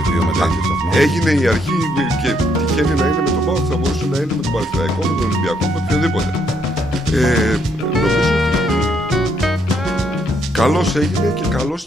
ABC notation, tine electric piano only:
X:1
M:4/4
L:1/16
Q:1/4=103
K:Ebm
V:1 name="Tine electric piano"
[=c'd'] b [c'd'] b [c'd'] b [=ab]2 z3 d' b _a g e | d B A G G8 z2 b2- | b2 d'2 b2 g2 [fg]8 | z [G,DF]2 z2 [G,DG]2 z3 [G,DF]2 z2 [G,DF]2 |
z3 [A,B,F]2 z3 [A,B,F]2 z2 [A,B,F]2 z2 |]
V:2 name="Tine electric piano"
[A,B,F]2 z4 [A,B,F]2 z8 | [G,DF]6 [G,DF]2 z8 | z2 [A,B,F]2 z12 | z16 |
z16 |]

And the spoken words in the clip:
δύο με τα ίδια σταθμά. Έγινε η αρχή και τυχαίνει να είναι με τον ΠΑΟΚ, θα μπορούσε να είναι με τον Παναθηναϊκό, με τον Ολυμπιακό, με οποιονδήποτε. Ε, νομίζω ότι καλώς έγινε και καλώς